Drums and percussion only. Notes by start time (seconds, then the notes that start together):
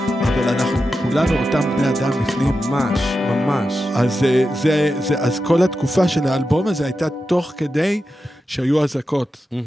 0.08 high conga, shaker
0.24 kick, shaker
0.42 shaker
0.59 shaker
0.76 kick, high conga, shaker
0.93 cross-stick, shaker
1.10 shaker
1.26 kick, low conga, shaker
1.45 shaker
1.61 shaker
1.77 high conga, shaker
1.95 shaker
2.12 cross-stick, shaker
2.28 cross-stick, high conga, shaker
2.46 kick, shaker
2.63 shaker
2.79 high conga, shaker
2.96 kick, snare, clap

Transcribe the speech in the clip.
אבל אנחנו כולנו אותם בני אדם בפנים. ממש, ממש. אז, אה, זה, זה, אז כל התקופה של האלבום הזה הייתה תוך כדי שהיו אזעקות,